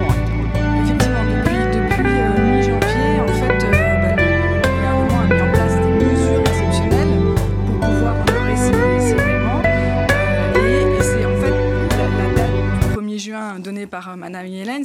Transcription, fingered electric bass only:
0.09 0.49 A1 medium
0.54 0.94 A1 medium
1.00 1.40 A1 medium
1.46 1.86 A1 medium
1.91 2.31 A1 medium
2.37 2.76 G1 medium
2.82 3.22 A1 medium
3.27 3.67 A1 medium
3.73 4.13 F1 medium
4.18 4.58 F1 medium
4.64 5.04 F1 medium
5.09 5.49 F1 medium
5.55 5.95 F1 medium
6.00 6.40 E1 medium
6.46 6.86 F1 medium
6.91 7.31 F1 medium
7.37 7.76 G1 medium
7.82 8.22 G1 medium
8.27 8.67 G1 medium
8.73 9.13 G1 medium
9.18 9.58 G1 medium
9.64 10.04 F#1 medium
10.09 10.49 G1 medium
10.55 10.95 G1 medium
11.00 11.40 G1 medium
11.46 11.86 G1 medium
11.91 12.31 G1 medium
12.36 12.76 G1 medium
12.81 12.96 G1 medium

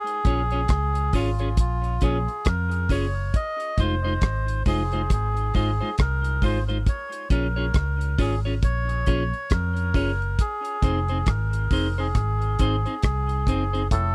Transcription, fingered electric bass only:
0.25 0.66 A#1 medium
0.70 1.10 C#2 medium
1.14 1.54 G#1 medium
1.58 1.98 A#1 medium
2.03 2.26 A#1 loud
2.47 2.87 F2 medium
2.90 3.31 F#1 medium
3.78 4.19 F1 loud
4.22 4.63 G#1 medium
4.67 5.07 F1 medium
5.11 5.51 G#1 medium
5.55 5.79 G#1 medium
6.00 6.39 C2 medium
6.43 6.83 G#1 medium
7.31 7.71 A#1 loud
7.75 8.15 C#2 medium
8.19 8.59 G#1 medium
8.63 9.04 A#1 medium
9.08 9.31 A#1 loud
9.51 9.92 F2 medium
9.95 10.35 F#1 medium
10.83 11.23 F1 loud
11.27 11.68 G#1 medium
11.71 12.12 F1 medium
12.16 12.56 G#1 medium
12.60 12.84 G#1 medium
13.04 13.44 C2 medium
13.48 13.88 F#1 medium
13.92 14.15 F1 loud

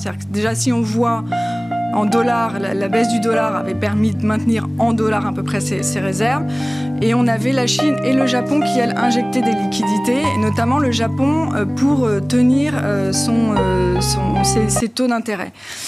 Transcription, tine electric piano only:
0.00 0.42 G2 medium
0.00 0.43 D3 soft
0.00 0.44 G3 soft
0.47 3.71 A#2 soft
0.68 1.28 F3 soft
0.88 1.48 A#3 soft
1.08 1.69 D4 soft
1.29 2.08 F3 soft
1.49 1.88 A#3 soft
1.70 2.71 D4 soft
1.89 2.51 A#3 soft
2.10 2.91 F3 medium
2.31 3.70 C5 soft
2.52 3.12 A#3 soft
2.72 3.32 D4 soft
2.92 3.72 F3 soft
3.13 3.53 A#3 soft
3.33 3.73 D4 soft
3.54 3.74 A#3 soft
3.74 6.96 G2 medium
3.94 4.55 D3 soft
4.15 4.77 B3 soft
4.36 4.98 D4 medium
4.56 5.37 D3 soft
4.78 5.17 B3 soft
4.99 5.98 D4 soft
5.18 5.79 B3 medium
5.38 6.20 D3 medium
5.60 6.97 B4 soft
5.79 6.40 B3 soft
5.79 6.17 D5 medium
5.99 6.59 D4 soft
6.21 6.99 D3 soft
6.21 6.58 F5 medium
6.41 6.79 B3 medium
6.60 7.00 D4 medium
6.60 6.98 G5 medium
6.80 7.00 B3 soft
7.01 10.22 C3 medium
7.21 7.80 G3 soft
7.41 8.00 D#4 soft
7.60 8.21 G4 medium
7.81 8.61 G3 soft
8.01 8.40 D#4 soft
8.22 9.21 G4 medium
8.41 9.01 D#4 medium
8.62 9.42 G3 medium
8.82 10.21 C5 soft
9.02 9.62 D#4 medium
9.22 9.83 G4 medium
9.43 10.22 G3 medium
9.63 10.03 D#4 medium
9.84 10.24 G4 medium
10.04 10.24 D#4 soft
10.24 13.51 G2 medium
10.44 11.05 D3 medium
10.66 11.26 B3 medium
10.86 11.46 D4 medium
11.06 11.88 D3 medium
11.27 11.68 B3 soft
11.47 12.51 D4 medium
11.69 12.29 B3 medium
11.90 12.72 D3 medium
12.11 12.72 D5 soft
12.31 12.92 B3 medium
12.52 13.13 D4 medium
12.73 13.54 D3 medium
12.73 13.12 D5 medium
12.93 13.33 B3 medium
13.14 13.55 D4 medium
13.14 13.53 G5 medium
13.34 13.55 B3 medium
13.56 14.81 C2 medium
13.56 13.95 C3 medium
13.76 14.81 A#3 soft
13.97 14.37 C3 soft
14.18 14.59 G3 medium
14.39 14.79 C3 medium
14.60 14.81 G3 medium

